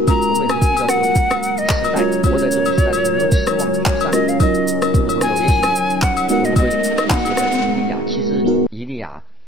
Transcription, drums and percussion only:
0.07 kick loud
0.07 high agogo medium
0.07 shaker medium
0.22 shaker medium
0.35 shaker loud
0.49 cross-stick medium
0.49 high agogo medium
0.49 shaker soft
0.62 kick loud
0.62 shaker medium
0.77 high agogo medium
0.77 shaker medium
0.89 cross-stick medium
0.89 shaker medium
1.03 shaker medium
1.15 kick loud
1.15 shaker medium
1.30 cross-stick medium
1.30 high agogo medium
1.30 shaker soft
1.43 shaker medium
1.58 shaker soft
1.69 kick medium
1.69 clap medium
1.69 shaker medium
1.84 high agogo medium
1.84 shaker medium
1.96 shaker medium
2.12 shaker medium
2.24 kick loud
2.24 high agogo medium
2.24 shaker medium
2.38 shaker medium
2.51 shaker loud
2.65 high agogo medium
2.65 shaker medium
2.78 kick loud
2.78 shaker medium
2.93 high agogo medium
2.93 shaker medium
3.05 shaker medium
3.20 shaker medium
3.32 kick loud
3.32 shaker medium
3.47 cross-stick medium
3.47 high agogo medium
3.47 shaker soft
3.59 shaker medium
3.74 shaker soft
3.86 kick medium
3.86 clap medium
3.86 shaker medium
4.00 high agogo medium
4.00 shaker medium
4.13 cross-stick medium
4.13 shaker medium
4.28 shaker medium
4.40 kick loud
4.40 high agogo medium
4.40 shaker medium
4.54 shaker medium
4.68 shaker loud
4.82 cross-stick medium
4.82 high agogo medium
4.82 shaker soft
4.94 kick loud
4.94 shaker medium
5.09 high agogo medium
5.09 shaker medium
5.21 cross-stick medium
5.21 shaker medium
5.36 shaker medium
5.48 kick loud
5.48 shaker medium
5.63 cross-stick medium
5.63 high agogo medium
5.63 shaker soft
5.76 shaker medium
5.90 shaker soft
6.02 kick medium
6.02 clap medium
6.02 shaker medium
6.17 high agogo medium
6.17 shaker medium
6.29 shaker medium
6.45 shaker medium
6.56 kick loud
6.56 high agogo medium
6.56 shaker medium
6.71 shaker medium
6.84 shaker loud
6.98 cross-stick medium
6.98 high agogo medium
6.98 shaker soft
7.10 kick medium
7.10 clap medium
7.10 low woodblock medium
7.10 shaker medium
7.25 high agogo medium
7.25 shaker medium
7.37 cross-stick medium
7.37 shaker medium
7.52 shaker medium

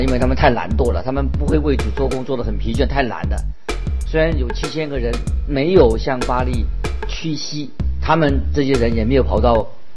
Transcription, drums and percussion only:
0.08 snare medium
0.22 kick loud
0.22 closed hi-hat medium
0.71 kick loud
0.85 closed hi-hat medium
1.34 kick medium
1.48 kick medium
1.48 closed hi-hat medium
1.79 kick loud
1.79 cross-stick loud
1.79 snare loud
1.97 cross-stick loud
2.11 snare medium
2.11 closed hi-hat medium
2.74 kick loud
2.74 closed hi-hat medium
3.24 kick loud
3.38 closed hi-hat medium
3.69 cross-stick medium
3.69 snare loud
3.87 kick loud
4.01 closed hi-hat medium
4.32 kick loud
4.50 cross-stick medium
4.63 cross-stick medium
4.63 snare loud
4.63 closed hi-hat medium
5.13 snare medium
5.27 kick loud
5.27 closed hi-hat medium
5.76 kick loud
5.90 closed hi-hat medium
6.21 cross-stick medium
6.21 snare loud
6.40 kick medium
6.53 kick loud
6.53 closed hi-hat medium
6.84 kick loud
6.84 cross-stick medium
6.84 snare loud
7.03 cross-stick loud
7.80 kick loud
8.29 kick medium
8.74 cross-stick medium
8.74 snare loud
8.92 kick medium
9.37 kick loud
9.55 cross-stick medium

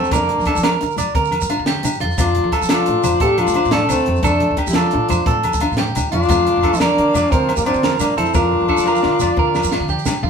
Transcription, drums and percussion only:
0.04 shekere soft
0.11 kick medium
0.11 closed hi-hat medium
0.11 high conga medium
0.11 low conga soft
0.11 low agogo medium
0.11 shekere medium
0.28 closed hi-hat soft
0.28 low conga medium
0.40 shekere soft
0.45 kick medium
0.45 snare soft
0.45 closed hi-hat soft
0.45 low agogo medium
0.55 high conga medium
0.55 shekere medium
0.63 snare medium
0.63 closed hi-hat medium
0.63 low conga medium
0.63 low agogo medium
0.80 closed hi-hat soft
0.80 low conga soft
0.80 shekere soft
0.89 low conga soft
0.89 shekere soft
0.96 closed hi-hat soft
0.96 high conga medium
0.96 low agogo medium
0.96 shekere medium
1.05 low conga soft
1.14 kick medium
1.14 closed hi-hat medium
1.14 low conga soft
1.23 low conga soft
1.23 shekere soft
1.31 closed hi-hat soft
1.31 low conga medium
1.31 low agogo medium
1.40 low conga soft
1.40 shekere medium
1.49 closed hi-hat soft
1.49 low agogo medium
1.66 snare medium
1.66 closed hi-hat medium
1.66 low conga medium
1.83 closed hi-hat soft
1.83 high conga medium
1.83 low agogo medium
1.83 shekere medium
1.93 shekere soft
2.00 closed hi-hat soft
2.00 low conga medium
2.10 low conga soft
2.10 shekere soft
2.18 kick medium
2.18 closed hi-hat medium
2.18 high conga medium
2.18 low agogo medium
2.18 shekere medium
2.27 low conga soft
2.35 closed hi-hat soft
2.35 low conga medium
2.52 kick medium
2.52 snare soft
2.52 closed hi-hat soft
2.52 low agogo medium
2.61 high conga medium
2.61 shekere medium
2.69 snare medium
2.69 closed hi-hat medium
2.69 low conga medium
2.69 low agogo medium
2.86 closed hi-hat soft
3.04 closed hi-hat soft
3.04 high conga medium
3.04 low conga medium
3.04 low agogo medium
3.04 shekere medium
3.12 low conga soft
3.20 kick medium
3.20 closed hi-hat medium
3.20 low conga soft
3.20 shekere soft
3.38 closed hi-hat soft
3.38 low conga medium
3.38 low agogo medium
3.47 high conga medium
3.47 shekere medium
3.54 closed hi-hat soft
3.54 low agogo medium
3.65 shekere soft
3.71 snare medium
3.71 closed hi-hat medium
3.71 low conga medium
3.89 closed hi-hat soft
3.89 high conga medium
3.89 low agogo medium
3.89 shekere medium
4.06 closed hi-hat soft
4.06 low conga medium
4.16 shekere soft
4.23 kick medium
4.23 closed hi-hat medium
4.23 high conga medium
4.23 low agogo medium
4.23 shekere medium
4.33 low conga soft
4.40 closed hi-hat soft
4.40 low conga medium
4.57 kick medium
4.57 closed hi-hat soft
4.57 low agogo medium
4.67 high conga medium
4.67 shekere medium
4.73 snare medium
4.73 closed hi-hat medium
4.73 low conga medium
4.73 low agogo medium
4.91 closed hi-hat soft
5.08 closed hi-hat medium
5.08 high conga medium
5.08 low conga medium
5.08 low agogo medium
5.08 shekere medium
5.26 kick medium
5.26 closed hi-hat medium
5.26 low conga soft
5.26 shekere soft
5.43 closed hi-hat medium
5.43 low conga loud
5.43 low agogo medium
5.53 high conga medium
5.53 shekere medium
5.60 closed hi-hat medium
5.60 low agogo medium
5.72 shekere soft
5.77 snare medium
5.77 closed hi-hat medium
5.77 low conga medium
5.95 closed hi-hat medium
5.95 high conga medium
5.95 low agogo medium
5.95 shekere medium
6.12 closed hi-hat soft
6.12 low conga loud
6.23 shekere soft
6.29 kick medium
6.29 closed hi-hat medium
6.29 high conga loud
6.29 low agogo medium
6.29 shekere medium
6.47 closed hi-hat soft
6.47 low conga medium
6.63 kick medium
6.63 closed hi-hat soft
6.63 low agogo medium
6.73 high conga medium
6.73 shekere medium
6.80 snare medium
6.80 closed hi-hat medium
6.80 low conga medium
6.80 low agogo medium
6.98 closed hi-hat soft
7.14 closed hi-hat soft
7.14 high conga medium
7.14 low conga medium
7.14 low agogo medium
7.14 shekere medium
7.24 low conga soft
7.32 kick medium
7.32 closed hi-hat medium
7.32 low conga soft
7.32 shekere soft
7.49 closed hi-hat soft
7.49 low conga medium
7.49 low agogo medium
7.56 high conga medium
7.56 shekere medium
7.66 closed hi-hat soft
7.66 low agogo medium
7.74 shekere soft
7.83 snare medium
7.83 closed hi-hat medium
7.83 low conga medium
7.99 closed hi-hat soft
7.99 high conga medium
7.99 low agogo medium
7.99 shekere medium
8.18 closed hi-hat soft
8.18 low conga medium
8.25 shekere soft
8.34 kick medium
8.34 high conga medium
8.34 low conga soft
8.34 low agogo medium
8.34 shekere medium
8.52 low conga medium
8.69 kick soft
8.69 low conga soft
8.69 low agogo medium
8.77 high conga medium
8.77 shekere medium
8.86 low conga medium
8.86 low agogo medium
8.95 low conga soft
8.95 shekere soft
9.03 snare soft
9.13 low conga soft
9.19 high conga medium
9.19 low conga medium
9.19 low agogo medium
9.19 shekere medium
9.31 low conga soft
9.37 kick medium
9.55 snare medium
9.55 low conga medium
9.55 low agogo medium
9.55 shekere soft
9.63 high conga medium
9.63 shekere medium
9.72 snare medium
9.72 low agogo medium
9.88 kick medium
9.88 low conga medium
9.88 shekere soft
9.98 shekere soft
10.05 snare medium
10.05 high conga medium
10.05 low agogo medium
10.05 shekere loud
10.23 floor tom medium
10.23 low conga medium

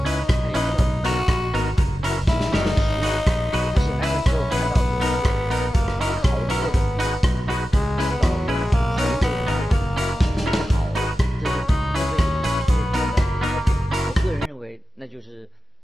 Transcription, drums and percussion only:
0.06 closed hi-hat loud
0.29 kick loud
0.29 cross-stick loud
0.29 closed hi-hat medium
0.55 closed hi-hat loud
0.78 kick loud
0.78 closed hi-hat medium
1.05 closed hi-hat medium
1.28 kick loud
1.28 cross-stick loud
1.28 closed hi-hat medium
1.55 closed hi-hat medium
1.78 kick loud
1.78 closed hi-hat medium
2.04 closed hi-hat loud
2.27 kick loud
2.27 snare medium
2.40 snare medium
2.54 snare medium
2.66 snare medium
2.77 kick loud
2.77 crash medium
3.03 closed hi-hat medium
3.27 kick loud
3.27 cross-stick loud
3.27 closed hi-hat medium
3.53 closed hi-hat medium
3.76 kick loud
3.76 closed hi-hat medium
4.03 closed hi-hat medium
4.26 kick loud
4.26 cross-stick loud
4.26 closed hi-hat medium
4.52 closed hi-hat medium
4.75 kick loud
4.75 closed hi-hat medium
5.01 closed hi-hat medium
5.25 kick loud
5.25 cross-stick loud
5.25 closed hi-hat medium
5.51 closed hi-hat medium
5.74 kick loud
5.74 closed hi-hat medium
5.88 cross-stick medium
6.01 closed hi-hat loud
6.24 kick loud
6.24 cross-stick loud
6.24 closed hi-hat medium
6.50 closed hi-hat loud
6.62 cross-stick medium
6.74 kick loud
6.74 closed hi-hat medium
7.00 closed hi-hat medium
7.23 kick loud
7.23 cross-stick loud
7.23 closed hi-hat medium
7.50 closed hi-hat medium
7.73 kick loud
7.73 closed hi-hat medium
8.00 closed hi-hat medium
8.23 kick loud
8.23 cross-stick loud
8.23 closed hi-hat medium
8.49 open hi-hat medium
8.72 kick loud
8.72 closed hi-hat medium
8.98 closed hi-hat medium
9.21 kick loud
9.21 cross-stick loud
9.21 closed hi-hat medium
9.48 closed hi-hat medium
9.71 kick loud
9.71 closed hi-hat medium
9.98 closed hi-hat medium
10.21 kick loud
10.21 snare medium
10.37 snare medium
10.53 snare loud
10.70 kick loud
10.70 closed hi-hat medium
10.95 closed hi-hat medium
11.19 kick loud
11.19 cross-stick loud
11.19 closed hi-hat medium
11.46 closed hi-hat medium
11.69 kick loud
11.69 closed hi-hat medium
11.95 closed hi-hat medium
12.18 kick loud
12.18 cross-stick loud
12.18 closed hi-hat medium
12.44 closed hi-hat medium
12.68 kick loud
12.68 closed hi-hat medium
12.94 closed hi-hat medium
13.17 kick loud
13.17 cross-stick loud
13.17 closed hi-hat medium
13.43 closed hi-hat medium
13.67 kick loud
13.67 closed hi-hat medium
13.94 closed hi-hat medium
14.16 kick loud
14.16 cross-stick loud
14.16 closed hi-hat medium
14.42 open hi-hat medium

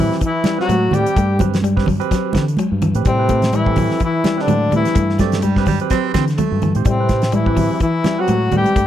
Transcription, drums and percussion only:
0.12 snare soft
0.21 kick medium
0.21 closed hi-hat medium
0.44 snare medium
0.44 closed hi-hat medium
0.44 high conga loud
0.60 snare soft
0.69 closed hi-hat medium
0.69 high conga medium
0.91 closed hi-hat medium
0.91 low conga medium
1.06 closed hi-hat medium
1.16 kick medium
1.16 closed hi-hat medium
1.39 kick medium
1.39 closed hi-hat medium
1.39 high conga medium
1.39 low conga medium
1.54 snare medium
1.54 closed hi-hat medium
1.62 closed hi-hat medium
1.62 high conga medium
1.77 kick medium
1.77 snare soft
1.86 kick medium
1.86 open hi-hat medium
1.86 low conga medium
2.01 closed hi-hat medium
2.11 kick medium
2.11 snare soft
2.11 closed hi-hat medium
2.33 kick medium
2.33 snare medium
2.33 closed hi-hat medium
2.33 high conga loud
2.48 closed hi-hat medium
2.57 closed hi-hat medium
2.57 high conga medium
2.82 closed hi-hat medium
2.82 low conga medium
2.95 closed hi-hat medium
3.05 kick medium
3.05 closed hi-hat medium
3.29 kick medium
3.29 closed hi-hat medium
3.29 high conga medium
3.42 snare medium
3.42 closed hi-hat soft
3.42 high conga medium
3.52 closed hi-hat medium
3.52 high conga medium
3.66 kick medium
3.76 kick medium
3.76 open hi-hat medium
3.76 low conga medium
3.91 snare soft
4.00 kick medium
4.00 closed hi-hat medium
4.24 snare medium
4.24 closed hi-hat soft
4.24 high conga loud
4.39 snare soft
4.48 closed hi-hat medium
4.48 high conga medium
4.48 low conga medium
4.72 closed hi-hat soft
4.72 low conga medium
4.85 snare soft
4.85 closed hi-hat medium
4.95 kick loud
4.95 closed hi-hat medium
5.09 snare soft
5.19 kick medium
5.19 snare soft
5.19 closed hi-hat medium
5.19 high conga medium
5.32 snare medium
5.32 closed hi-hat medium
5.42 closed hi-hat medium
5.42 high conga medium
5.56 kick medium
5.56 snare soft
5.66 kick medium
5.66 open hi-hat medium
5.66 low conga medium
5.80 closed hi-hat medium
5.90 kick medium
5.90 snare soft
5.90 closed hi-hat medium
6.14 kick medium
6.14 snare medium
6.14 closed hi-hat medium
6.14 high conga medium
6.28 snare soft
6.28 closed hi-hat medium
6.38 closed hi-hat medium
6.38 high conga medium
6.38 low conga medium
6.62 closed hi-hat medium
6.62 low conga medium
6.75 closed hi-hat soft
6.75 high conga medium
6.85 kick loud
6.85 closed hi-hat medium
7.09 kick medium
7.09 snare soft
7.09 closed hi-hat medium
7.09 high conga medium
7.22 snare medium
7.22 closed hi-hat soft
7.32 closed hi-hat medium
7.32 high conga medium
7.46 kick medium
7.57 kick medium
7.57 open hi-hat medium
7.57 low conga medium
7.80 kick medium
7.80 closed hi-hat medium
8.04 snare medium
8.04 closed hi-hat soft
8.04 high conga loud
8.28 closed hi-hat medium
8.28 high conga medium
8.52 closed hi-hat soft
8.52 low conga medium
8.64 closed hi-hat medium
8.64 high conga medium
8.76 kick loud
8.76 closed hi-hat medium

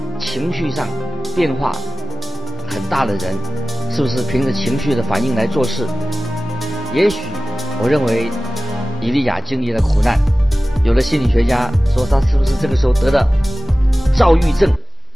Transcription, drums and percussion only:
0.27 open hi-hat loud
0.64 mid tom medium
0.76 open hi-hat medium
1.25 open hi-hat loud
1.37 mid tom medium
1.74 open hi-hat medium
1.98 shaker soft
2.10 shaker soft
2.22 open hi-hat loud
2.22 shaker medium
2.35 shaker soft
2.47 shaker soft
2.59 mid tom medium
2.59 shaker soft
2.71 open hi-hat medium
2.71 shaker medium
2.83 shaker soft
2.95 shaker soft
3.08 shaker soft
3.20 open hi-hat loud
3.20 shaker medium
3.32 mid tom medium
3.32 shaker soft
3.44 shaker soft
3.57 shaker soft
3.69 open hi-hat medium
3.69 shaker medium
3.81 shaker soft
3.93 shaker soft
4.05 mid tom medium
4.05 shaker soft
4.17 open hi-hat loud
4.17 shaker medium
4.30 shaker soft
4.42 shaker soft
4.54 shaker soft
4.66 open hi-hat medium
4.66 shaker medium
4.79 mid tom loud
4.79 shaker soft
4.91 shaker soft
5.03 shaker soft
5.15 open hi-hat loud
5.15 shaker medium
5.27 shaker soft
5.39 shaker soft
5.52 mid tom medium
5.52 shaker soft
5.64 open hi-hat medium
5.64 shaker medium
5.76 shaker soft
5.88 shaker soft
6.00 shaker soft
6.12 open hi-hat loud
6.12 shaker medium
6.25 mid tom medium
6.25 shaker soft
6.37 shaker soft
6.49 shaker soft
6.61 open hi-hat medium
6.61 shaker medium
6.74 shaker soft
6.86 shaker soft
6.98 mid tom loud
6.98 shaker soft
7.10 open hi-hat loud
7.10 shaker medium
7.22 shaker soft
7.35 shaker soft
7.47 shaker soft
7.59 open hi-hat medium
7.59 shaker medium
7.71 mid tom medium
7.71 shaker soft
7.83 shaker soft
7.96 shaker soft
8.08 open hi-hat loud
8.08 shaker medium
8.20 shaker soft
8.32 shaker soft
8.44 mid tom medium
8.44 shaker soft
8.56 open hi-hat medium
8.56 shaker medium
8.69 shaker soft
9.30 high tom medium
9.42 high tom medium
9.54 mid tom medium
9.66 mid tom medium
9.78 kick loud
9.78 crash loud
9.78 shaker soft
10.03 open hi-hat loud
10.03 shaker medium
10.15 shaker soft
10.27 kick loud
10.27 shaker soft
10.40 mid tom medium
10.52 open hi-hat loud
10.52 shaker medium
10.64 shaker soft
10.76 kick loud
10.76 shaker soft
11.00 open hi-hat loud
11.00 shaker medium
11.13 mid tom medium
11.13 shaker soft
11.25 kick loud
11.25 shaker soft
11.49 open hi-hat loud
11.49 shaker medium
11.61 shaker soft
11.74 kick loud
11.74 shaker soft
11.86 mid tom medium
11.86 open hi-hat medium
11.98 open hi-hat loud
11.98 shaker medium
12.10 shaker soft
12.22 kick loud
12.22 shaker soft
12.47 open hi-hat loud
12.47 shaker medium
12.59 mid tom medium
12.59 shaker soft
12.71 kick loud
12.71 shaker soft
12.96 open hi-hat loud
12.96 shaker medium
13.08 shaker soft
13.20 kick loud
13.20 shaker soft
13.32 mid tom medium
13.44 open hi-hat loud
13.44 shaker medium
13.57 shaker soft
13.69 kick loud
13.69 shaker soft
13.93 open hi-hat loud
13.93 shaker medium
14.05 mid tom medium
14.05 shaker soft
14.17 kick loud
14.17 shaker soft
14.42 open hi-hat loud
14.42 shaker medium
14.54 shaker soft
14.66 kick loud
14.66 shaker soft

